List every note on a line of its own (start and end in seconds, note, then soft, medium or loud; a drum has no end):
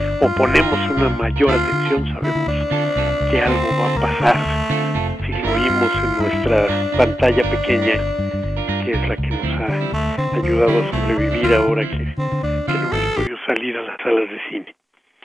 0.00 0.13 G1 medium
0.00 0.25 D4 medium
0.11 muted clean electric guitar stroke soft
0.23 0.31 G2 medium
0.23 1.23 F4 medium
0.36 0.43 G2 medium
0.36 muted clean electric guitar stroke medium
0.47 0.63 G1 loud
0.47 muted clean electric guitar stroke soft
0.61 0.70 D4 medium
0.61 0.71 F4 medium
0.61 0.72 A#4 medium
0.71 0.88 G2 medium
0.71 0.88 D4 medium
0.71 0.85 F4 medium
0.71 0.85 A#4 medium
0.86 muted clean electric guitar stroke soft
0.97 1.13 C2 loud
0.97 1.17 D4 medium
0.97 1.11 F4 medium
0.97 1.10 A#4 medium
1.11 muted clean electric guitar stroke soft
1.22 1.37 C#2 medium
1.22 muted clean electric guitar stroke soft
1.36 1.46 D4 soft
1.36 1.47 F4 medium
1.36 1.48 A#4 medium
1.47 1.62 D2 loud
1.47 1.67 C4 medium
1.47 1.61 F4 loud
1.47 1.94 F4 loud
1.47 1.60 A4 loud
1.61 muted clean electric guitar stroke soft
1.72 1.87 D3 medium
1.72 muted clean electric guitar stroke soft
1.86 1.96 C4 medium
1.86 1.96 F4 medium
1.86 1.97 A4 medium
1.97 2.12 D2 medium
1.97 muted clean electric guitar stroke soft
2.10 muted clean electric guitar stroke soft
2.22 2.31 D3 loud
2.22 2.46 E4 medium
2.35 2.42 D3 medium
2.35 muted clean electric guitar stroke medium
2.47 2.62 D2 medium
2.47 3.49 D4 loud
2.61 muted clean electric guitar stroke medium
2.70 2.87 D3 loud
2.70 2.91 C4 medium
2.70 2.85 F4 medium
2.70 2.84 A4 loud
2.85 muted clean electric guitar stroke soft
2.96 3.11 C2 loud
2.96 3.16 C4 medium
2.96 3.10 F4 medium
2.96 3.09 A4 medium
3.11 muted clean electric guitar stroke soft
3.21 3.36 C#2 medium
3.21 muted clean electric guitar stroke soft
3.35 3.44 C4 soft
3.35 3.45 F4 medium
3.35 3.46 A4 medium
3.46 3.61 D2 loud
3.46 3.66 C4 medium
3.46 3.99 C4 loud
3.46 3.60 F4 medium
3.46 3.59 A4 medium
3.60 muted clean electric guitar stroke soft
3.71 3.97 D3 medium
3.71 muted clean electric guitar stroke soft
3.85 3.94 C4 medium
3.85 3.95 F4 medium
3.85 3.95 A4 medium
3.95 4.11 D2 loud
3.95 4.23 A#3 medium
3.95 muted clean electric guitar stroke soft
4.09 muted clean electric guitar stroke soft
4.20 4.29 D3 loud
4.20 5.20 A3 medium
4.34 4.41 D3 medium
4.34 muted clean electric guitar stroke soft
4.45 4.61 D2 loud
4.59 muted clean electric guitar stroke soft
4.70 4.96 D3 loud
4.70 4.90 C4 loud
4.70 4.83 F4 loud
4.70 4.82 A4 loud
4.84 muted clean electric guitar stroke soft
4.94 5.10 F1 loud
4.94 5.15 C4 medium
4.94 5.08 F4 medium
4.94 5.07 A4 medium
5.08 muted clean electric guitar stroke soft
5.19 5.35 F#1 medium
5.19 muted clean electric guitar stroke soft
5.32 5.42 C4 medium
5.32 5.43 F4 medium
5.32 5.44 A4 medium
5.43 5.60 G1 loud
5.43 5.64 D4 medium
5.43 5.58 F4 medium
5.43 6.23 F4 loud
5.43 5.57 A#4 loud
5.58 muted clean electric guitar stroke soft
5.69 5.85 G2 medium
5.69 muted clean electric guitar stroke soft
5.82 5.93 D4 medium
5.82 5.93 F4 medium
5.82 5.94 A#4 medium
5.94 6.10 G1 medium
5.94 muted clean electric guitar stroke soft
6.07 muted clean electric guitar stroke soft
6.19 6.28 G2 loud
6.19 6.45 E4 loud
6.32 6.40 G2 medium
6.32 muted clean electric guitar stroke medium
6.44 6.59 G1 loud
6.44 7.16 D4 medium
6.58 muted clean electric guitar stroke soft
6.67 6.85 G2 medium
6.67 6.88 D4 medium
6.67 6.82 F4 loud
6.67 6.81 A#4 medium
6.82 muted clean electric guitar stroke soft
6.92 7.10 F1 medium
6.92 7.13 D4 medium
6.92 7.07 F4 medium
6.92 7.06 A#4 medium
7.07 muted clean electric guitar stroke soft
7.18 7.35 F#1 medium
7.18 8.91 D4 medium
7.18 muted clean electric guitar stroke soft
7.32 7.41 D4 medium
7.32 7.42 F4 medium
7.32 7.42 A#4 medium
7.42 7.60 G1 loud
7.42 7.63 D4 medium
7.42 7.56 F4 medium
7.42 7.56 A#4 medium
7.57 muted clean electric guitar stroke soft
7.68 7.85 G2 medium
7.68 muted clean electric guitar stroke soft
7.82 7.92 D4 medium
7.82 7.93 F4 medium
7.82 7.94 A#4 medium
7.93 8.09 G1 medium
7.93 muted clean electric guitar stroke soft
8.07 muted clean electric guitar stroke soft
8.19 8.27 G2 loud
8.31 8.40 G2 medium
8.31 muted clean electric guitar stroke soft
8.43 8.59 G1 medium
8.43 muted clean electric guitar stroke soft
8.57 8.66 D4 medium
8.57 8.67 F4 medium
8.57 8.68 A#4 medium
8.68 8.84 G2 medium
8.68 8.88 D4 medium
8.68 8.81 F4 medium
8.68 8.80 A#4 loud
8.81 muted clean electric guitar stroke soft
8.92 9.09 C2 loud
8.92 9.13 D4 medium
8.92 9.07 F4 medium
8.92 9.06 A#4 medium
9.07 muted clean electric guitar stroke soft
9.17 9.34 C#2 medium
9.17 muted clean electric guitar stroke soft
9.31 9.43 D4 medium
9.31 9.43 F4 medium
9.31 9.46 A#4 medium
9.42 9.59 D2 medium
9.42 9.63 F3 medium
9.42 9.56 C4 medium
9.42 9.55 E4 medium
9.56 muted clean electric guitar stroke soft
9.67 9.84 D3 medium
9.67 9.91 G3 medium
9.67 muted clean electric guitar stroke soft
9.81 9.91 F3 medium
9.81 9.91 C4 medium
9.81 9.92 E4 medium
9.92 10.08 D2 loud
9.92 10.16 A3 medium
9.92 muted clean electric guitar stroke soft
10.06 muted clean electric guitar stroke soft
10.18 10.27 D3 medium
10.18 10.41 C4 medium
10.30 10.39 D3 medium
10.30 muted clean electric guitar stroke soft
10.42 10.58 D2 loud
10.42 10.66 F3 medium
10.56 muted clean electric guitar stroke soft
10.66 10.83 D3 medium
10.66 10.87 F3 medium
10.66 10.91 G3 medium
10.66 10.80 C4 medium
10.66 10.79 E4 loud
10.81 muted clean electric guitar stroke soft
10.92 11.08 C2 medium
10.92 11.12 F3 medium
10.92 11.19 A3 medium
10.92 11.06 C4 medium
10.92 11.05 E4 medium
11.06 muted clean electric guitar stroke soft
11.17 11.33 C#2 medium
11.17 11.42 D4 medium
11.17 muted clean electric guitar stroke soft
11.31 11.41 F3 medium
11.31 11.42 C4 medium
11.31 11.43 E4 medium
11.42 11.58 D2 loud
11.42 11.62 F3 medium
11.42 11.56 C4 medium
11.42 11.55 E4 medium
11.42 11.66 F4 medium
11.56 muted clean electric guitar stroke soft
11.68 11.83 D3 loud
11.68 muted clean electric guitar stroke soft
11.81 11.92 F3 medium
11.81 11.92 C4 medium
11.81 11.93 E4 medium
11.93 12.08 D2 medium
11.93 muted clean electric guitar stroke soft
12.06 muted clean electric guitar stroke soft
12.18 12.26 D3 medium
12.18 12.41 C4 medium
12.32 12.39 D3 medium
12.32 muted clean electric guitar stroke soft
12.43 12.58 D2 medium
12.43 12.66 D4 medium
12.56 muted clean electric guitar stroke soft
12.67 12.83 D3 medium
12.67 12.88 F3 medium
12.67 12.81 C4 medium
12.67 12.81 E4 medium
12.67 12.94 F4 medium
12.82 muted clean electric guitar stroke soft
12.92 13.08 G#1 loud
12.92 13.12 F3 medium
12.92 13.06 C4 medium
12.92 13.05 E4 medium
12.92 13.18 A4 loud
13.06 muted clean electric guitar stroke soft
13.17 13.27 A1 medium
13.17 13.27 G4 loud
13.17 muted clean electric guitar stroke medium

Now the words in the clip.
o ponemos una mayor atención sabemos que algo va a pasar si lo oímos en nuestra pantalla pequeña que es la que nos ha ayudado a sobrevivir ahora que que no hemos podido salir a las salas de cine.